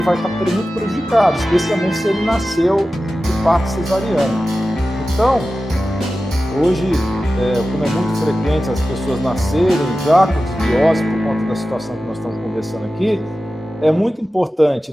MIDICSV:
0, 0, Header, 1, 6, 480
1, 0, Start_track
1, 0, Key_signature, 0, "minor"
1, 0, Tempo, 614125
1, 1086, Time_signature, 6, 3, 24, 8
1, 11568, End_track
2, 0, Start_track
2, 0, Title_t, "Lead electric guitar"
2, 0, Program_c, 0, 29
2, 0, Note_on_c, 0, 72, 82
2, 115, Note_on_c, 0, 74, 82
2, 129, Note_off_c, 0, 72, 0
2, 362, Note_off_c, 0, 74, 0
2, 366, Note_on_c, 0, 76, 90
2, 816, Note_off_c, 0, 76, 0
2, 859, Note_on_c, 0, 74, 75
2, 1094, Note_on_c, 0, 72, 83
2, 1101, Note_off_c, 0, 74, 0
2, 1139, Note_off_c, 0, 72, 0
2, 1142, Note_on_c, 0, 71, 67
2, 1197, Note_off_c, 0, 71, 0
2, 1200, Note_on_c, 0, 72, 83
2, 2022, Note_off_c, 0, 72, 0
2, 11568, End_track
3, 0, Start_track
3, 0, Title_t, "Transistor combo organ"
3, 0, Program_c, 1, 18
3, 0, Note_on_c, 1, 52, 60
3, 0, Note_on_c, 1, 60, 52
3, 0, Note_on_c, 1, 69, 65
3, 2493, Note_off_c, 1, 60, 0
3, 2499, Note_off_c, 1, 69, 0
3, 2503, Note_off_c, 1, 52, 0
3, 2533, Note_on_c, 1, 69, 71
3, 2535, Note_on_c, 1, 60, 61
3, 2540, Note_on_c, 1, 52, 62
3, 8258, Note_off_c, 1, 69, 0
3, 8259, Note_off_c, 1, 60, 0
3, 8262, Note_off_c, 1, 52, 0
3, 8301, Note_on_c, 1, 60, 62
3, 8301, Note_on_c, 1, 69, 73
3, 8302, Note_on_c, 1, 52, 62
3, 10930, Note_off_c, 1, 60, 0
3, 10931, Note_off_c, 1, 69, 0
3, 10932, Note_off_c, 1, 52, 0
3, 11568, End_track
4, 0, Start_track
4, 0, Title_t, "Clean electric guitar"
4, 0, Program_c, 2, 27
4, 0, Note_on_c, 2, 45, 79
4, 0, Note_on_c, 2, 52, 79
4, 0, Note_on_c, 2, 57, 71
4, 0, Note_on_c, 2, 60, 77
4, 0, Note_on_c, 2, 64, 86
4, 1071, Note_off_c, 2, 45, 0
4, 1074, Note_on_c, 2, 45, 81
4, 1078, Note_off_c, 2, 52, 0
4, 1081, Note_on_c, 2, 52, 71
4, 1087, Note_off_c, 2, 57, 0
4, 1090, Note_on_c, 2, 57, 79
4, 1098, Note_off_c, 2, 60, 0
4, 1101, Note_on_c, 2, 60, 82
4, 1104, Note_off_c, 2, 64, 0
4, 1107, Note_on_c, 2, 64, 81
4, 2513, Note_off_c, 2, 45, 0
4, 2516, Note_off_c, 2, 52, 0
4, 2521, Note_off_c, 2, 57, 0
4, 2526, Note_off_c, 2, 60, 0
4, 2529, Note_off_c, 2, 64, 0
4, 2533, Note_on_c, 2, 45, 93
4, 2765, Note_off_c, 2, 45, 0
4, 2769, Note_on_c, 2, 48, 97
4, 3245, Note_off_c, 2, 48, 0
4, 3261, Note_on_c, 2, 45, 103
4, 3719, Note_off_c, 2, 45, 0
4, 3722, Note_on_c, 2, 48, 104
4, 4443, Note_off_c, 2, 48, 0
4, 4453, Note_on_c, 2, 43, 103
4, 4928, Note_off_c, 2, 43, 0
4, 4939, Note_on_c, 2, 48, 99
4, 5401, Note_off_c, 2, 48, 0
4, 5404, Note_on_c, 2, 45, 101
4, 5643, Note_off_c, 2, 45, 0
4, 5651, Note_on_c, 2, 48, 105
4, 6118, Note_off_c, 2, 48, 0
4, 6121, Note_on_c, 2, 45, 112
4, 6597, Note_off_c, 2, 45, 0
4, 6600, Note_on_c, 2, 48, 110
4, 7317, Note_on_c, 2, 43, 99
4, 7318, Note_off_c, 2, 48, 0
4, 7557, Note_off_c, 2, 43, 0
4, 7560, Note_on_c, 2, 50, 107
4, 8034, Note_off_c, 2, 50, 0
4, 8037, Note_on_c, 2, 53, 105
4, 8270, Note_on_c, 2, 45, 83
4, 8272, Note_off_c, 2, 53, 0
4, 8275, Note_on_c, 2, 52, 91
4, 8285, Note_on_c, 2, 57, 89
4, 8294, Note_on_c, 2, 60, 86
4, 8304, Note_on_c, 2, 64, 102
4, 11005, Note_off_c, 2, 45, 0
4, 11011, Note_off_c, 2, 52, 0
4, 11021, Note_off_c, 2, 57, 0
4, 11029, Note_off_c, 2, 60, 0
4, 11039, Note_off_c, 2, 64, 0
4, 11568, End_track
5, 0, Start_track
5, 0, Title_t, "Picked electric bass"
5, 0, Program_c, 3, 34
5, 0, Note_on_c, 3, 40, 70
5, 98, Note_off_c, 3, 40, 0
5, 235, Note_on_c, 3, 33, 76
5, 442, Note_off_c, 3, 33, 0
5, 600, Note_on_c, 3, 40, 81
5, 805, Note_off_c, 3, 40, 0
5, 837, Note_on_c, 3, 40, 78
5, 1044, Note_off_c, 3, 40, 0
5, 1084, Note_on_c, 3, 33, 98
5, 1289, Note_off_c, 3, 33, 0
5, 1452, Note_on_c, 3, 40, 71
5, 1552, Note_off_c, 3, 40, 0
5, 1688, Note_on_c, 3, 33, 81
5, 1892, Note_off_c, 3, 33, 0
5, 2053, Note_on_c, 3, 40, 81
5, 2256, Note_off_c, 3, 40, 0
5, 2290, Note_on_c, 3, 40, 74
5, 2494, Note_off_c, 3, 40, 0
5, 2535, Note_on_c, 3, 33, 95
5, 2758, Note_off_c, 3, 33, 0
5, 2774, Note_on_c, 3, 36, 91
5, 3224, Note_off_c, 3, 36, 0
5, 3266, Note_on_c, 3, 33, 97
5, 3710, Note_off_c, 3, 33, 0
5, 3735, Note_on_c, 3, 36, 94
5, 4425, Note_off_c, 3, 36, 0
5, 4457, Note_on_c, 3, 31, 98
5, 4906, Note_off_c, 3, 31, 0
5, 4942, Note_on_c, 3, 36, 101
5, 5388, Note_off_c, 3, 36, 0
5, 5423, Note_on_c, 3, 33, 98
5, 5643, Note_off_c, 3, 33, 0
5, 5662, Note_on_c, 3, 36, 98
5, 6107, Note_off_c, 3, 36, 0
5, 6143, Note_on_c, 3, 33, 93
5, 6587, Note_off_c, 3, 33, 0
5, 6622, Note_on_c, 3, 36, 91
5, 7305, Note_off_c, 3, 36, 0
5, 7332, Note_on_c, 3, 31, 95
5, 7555, Note_off_c, 3, 31, 0
5, 7570, Note_on_c, 3, 38, 97
5, 8019, Note_off_c, 3, 38, 0
5, 8054, Note_on_c, 3, 41, 89
5, 8275, Note_off_c, 3, 41, 0
5, 8290, Note_on_c, 3, 33, 92
5, 10920, Note_off_c, 3, 33, 0
5, 11568, End_track
6, 0, Start_track
6, 0, Title_t, "Drums"
6, 117, Note_on_c, 9, 42, 59
6, 195, Note_off_c, 9, 42, 0
6, 362, Note_on_c, 9, 42, 84
6, 363, Note_on_c, 9, 38, 100
6, 440, Note_off_c, 9, 42, 0
6, 441, Note_off_c, 9, 38, 0
6, 603, Note_on_c, 9, 42, 66
6, 681, Note_off_c, 9, 42, 0
6, 846, Note_on_c, 9, 42, 69
6, 924, Note_off_c, 9, 42, 0
6, 1081, Note_on_c, 9, 42, 76
6, 1086, Note_on_c, 9, 36, 92
6, 1159, Note_off_c, 9, 42, 0
6, 1164, Note_off_c, 9, 36, 0
6, 1322, Note_on_c, 9, 42, 65
6, 1401, Note_off_c, 9, 42, 0
6, 1567, Note_on_c, 9, 42, 60
6, 1645, Note_off_c, 9, 42, 0
6, 1806, Note_on_c, 9, 38, 59
6, 1809, Note_on_c, 9, 36, 72
6, 1884, Note_off_c, 9, 38, 0
6, 1888, Note_off_c, 9, 36, 0
6, 1930, Note_on_c, 9, 38, 55
6, 2008, Note_off_c, 9, 38, 0
6, 2175, Note_on_c, 9, 47, 62
6, 2253, Note_off_c, 9, 47, 0
6, 2288, Note_on_c, 9, 45, 81
6, 2366, Note_off_c, 9, 45, 0
6, 2409, Note_on_c, 9, 43, 71
6, 2488, Note_off_c, 9, 43, 0
6, 2530, Note_on_c, 9, 49, 120
6, 2531, Note_on_c, 9, 54, 94
6, 2535, Note_on_c, 9, 36, 100
6, 2608, Note_off_c, 9, 49, 0
6, 2609, Note_off_c, 9, 54, 0
6, 2613, Note_off_c, 9, 36, 0
6, 2776, Note_on_c, 9, 36, 101
6, 2776, Note_on_c, 9, 51, 65
6, 2854, Note_off_c, 9, 51, 0
6, 2855, Note_off_c, 9, 36, 0
6, 3014, Note_on_c, 9, 54, 93
6, 3017, Note_on_c, 9, 51, 72
6, 3092, Note_off_c, 9, 54, 0
6, 3095, Note_off_c, 9, 51, 0
6, 3262, Note_on_c, 9, 51, 97
6, 3264, Note_on_c, 9, 38, 113
6, 3340, Note_off_c, 9, 51, 0
6, 3342, Note_off_c, 9, 38, 0
6, 3493, Note_on_c, 9, 54, 86
6, 3503, Note_on_c, 9, 51, 75
6, 3571, Note_off_c, 9, 54, 0
6, 3582, Note_off_c, 9, 51, 0
6, 3735, Note_on_c, 9, 51, 77
6, 3737, Note_on_c, 9, 54, 34
6, 3738, Note_on_c, 9, 36, 94
6, 3813, Note_off_c, 9, 51, 0
6, 3815, Note_off_c, 9, 54, 0
6, 3816, Note_off_c, 9, 36, 0
6, 3968, Note_on_c, 9, 54, 100
6, 3976, Note_on_c, 9, 51, 99
6, 3977, Note_on_c, 9, 36, 109
6, 4046, Note_off_c, 9, 54, 0
6, 4054, Note_off_c, 9, 51, 0
6, 4055, Note_off_c, 9, 36, 0
6, 4217, Note_on_c, 9, 51, 76
6, 4295, Note_off_c, 9, 51, 0
6, 4453, Note_on_c, 9, 54, 96
6, 4454, Note_on_c, 9, 51, 75
6, 4458, Note_on_c, 9, 36, 106
6, 4531, Note_off_c, 9, 54, 0
6, 4532, Note_off_c, 9, 51, 0
6, 4536, Note_off_c, 9, 36, 0
6, 4693, Note_on_c, 9, 51, 99
6, 4694, Note_on_c, 9, 38, 108
6, 4771, Note_off_c, 9, 51, 0
6, 4772, Note_off_c, 9, 38, 0
6, 4932, Note_on_c, 9, 54, 102
6, 4938, Note_on_c, 9, 36, 107
6, 4938, Note_on_c, 9, 51, 83
6, 5010, Note_off_c, 9, 54, 0
6, 5016, Note_off_c, 9, 36, 0
6, 5016, Note_off_c, 9, 51, 0
6, 5059, Note_on_c, 9, 54, 33
6, 5137, Note_off_c, 9, 54, 0
6, 5183, Note_on_c, 9, 51, 76
6, 5191, Note_on_c, 9, 54, 31
6, 5262, Note_off_c, 9, 51, 0
6, 5269, Note_off_c, 9, 54, 0
6, 5416, Note_on_c, 9, 49, 91
6, 5419, Note_on_c, 9, 36, 100
6, 5420, Note_on_c, 9, 54, 96
6, 5494, Note_off_c, 9, 49, 0
6, 5497, Note_off_c, 9, 36, 0
6, 5498, Note_off_c, 9, 54, 0
6, 5658, Note_on_c, 9, 36, 97
6, 5661, Note_on_c, 9, 51, 72
6, 5736, Note_off_c, 9, 36, 0
6, 5739, Note_off_c, 9, 51, 0
6, 5897, Note_on_c, 9, 54, 96
6, 5901, Note_on_c, 9, 51, 69
6, 5975, Note_off_c, 9, 54, 0
6, 5979, Note_off_c, 9, 51, 0
6, 6136, Note_on_c, 9, 51, 98
6, 6137, Note_on_c, 9, 38, 110
6, 6214, Note_off_c, 9, 51, 0
6, 6215, Note_off_c, 9, 38, 0
6, 6367, Note_on_c, 9, 54, 90
6, 6379, Note_on_c, 9, 51, 69
6, 6445, Note_off_c, 9, 54, 0
6, 6457, Note_off_c, 9, 51, 0
6, 6614, Note_on_c, 9, 54, 29
6, 6616, Note_on_c, 9, 36, 114
6, 6621, Note_on_c, 9, 51, 66
6, 6692, Note_off_c, 9, 54, 0
6, 6695, Note_off_c, 9, 36, 0
6, 6700, Note_off_c, 9, 51, 0
6, 6848, Note_on_c, 9, 54, 86
6, 6854, Note_on_c, 9, 36, 96
6, 6857, Note_on_c, 9, 51, 89
6, 6927, Note_off_c, 9, 54, 0
6, 6933, Note_off_c, 9, 36, 0
6, 6935, Note_off_c, 9, 51, 0
6, 7093, Note_on_c, 9, 51, 71
6, 7171, Note_off_c, 9, 51, 0
6, 7219, Note_on_c, 9, 54, 27
6, 7297, Note_off_c, 9, 54, 0
6, 7330, Note_on_c, 9, 54, 91
6, 7332, Note_on_c, 9, 51, 74
6, 7333, Note_on_c, 9, 36, 100
6, 7408, Note_off_c, 9, 54, 0
6, 7410, Note_off_c, 9, 51, 0
6, 7411, Note_off_c, 9, 36, 0
6, 7573, Note_on_c, 9, 51, 100
6, 7574, Note_on_c, 9, 38, 115
6, 7580, Note_on_c, 9, 54, 27
6, 7651, Note_off_c, 9, 51, 0
6, 7652, Note_off_c, 9, 38, 0
6, 7658, Note_off_c, 9, 54, 0
6, 7697, Note_on_c, 9, 54, 29
6, 7775, Note_off_c, 9, 54, 0
6, 7803, Note_on_c, 9, 54, 86
6, 7815, Note_on_c, 9, 51, 78
6, 7881, Note_off_c, 9, 54, 0
6, 7893, Note_off_c, 9, 51, 0
6, 7927, Note_on_c, 9, 54, 30
6, 8005, Note_off_c, 9, 54, 0
6, 8053, Note_on_c, 9, 36, 104
6, 8060, Note_on_c, 9, 51, 73
6, 8131, Note_off_c, 9, 36, 0
6, 8138, Note_off_c, 9, 51, 0
6, 8282, Note_on_c, 9, 54, 78
6, 8290, Note_on_c, 9, 36, 98
6, 8291, Note_on_c, 9, 49, 77
6, 8360, Note_off_c, 9, 54, 0
6, 8368, Note_off_c, 9, 36, 0
6, 8369, Note_off_c, 9, 49, 0
6, 11568, End_track
0, 0, End_of_file